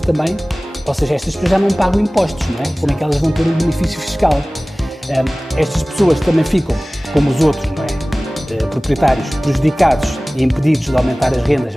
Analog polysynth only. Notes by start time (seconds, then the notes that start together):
Already playing: F3 C4 F4 G#4 C5
0.15 F3 C4 F4 G#4 C5
0.62 F3 C4 F4 G#4 A#4
0.98 F3 C4 F4 G#4 C5
1.34 F3 C4 F4 G#4 D#5
1.70 F3 C4 F4 G#4 C5
2.05 F3 C4 F4 G#4 C5
2.53 F3 C4 F4 G#4 A#4
2.88 G#2 C4 D#4 G#4 C5
3.24 G#2 C4 D#4 G#4 D#5
3.60 G#2 C4 D#4 G#4 C5
3.96 G#2 C4 D#4 G#4 C5
4.43 G#2 C4 D#4 G#4 A#4
4.79 C3 C4 E4 G4 C5
5.15 C3 C4 E4 G4 E5
5.50 D3 D4 F#4 A4 C5
5.86 D3 D4 F#4 A4 C5
6.34 D3 D4 F#4 A4 C5
6.69 G3 D4 G4 A#4 D5
7.05 G3 D4 G4 A#4 F5
7.41 G3 D4 G4 A#4 D5
7.77 G3 D4 G4 A#4 D5
8.24 G3 D4 G4 A#4 C5
8.60 G3 D4 G4 A#4 D5
8.96 G3 D4 G4 A#4 F5
9.31 G3 D4 G4 A#4 D5
9.67 G3 D4 G4 A#4 D5
10.15 G3 D4 G4 A#4 C5
10.51 A#2 D4 F4 A#4 D5
10.86 A#2 D4 F4 A#4 F5
11.22 A#2 D4 F4 A#4 D5
11.58 A#2 D4 F4 A#4 D5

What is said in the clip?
também, ou seja, estas pessoas já não pagam impostos, não é? Exato. Como é que elas vão ter um benefício fiscal? Um, estas pessoas também ficam, como os outros, não é? Uh, proprietários prejudicados e impedidos de aumentar as rendas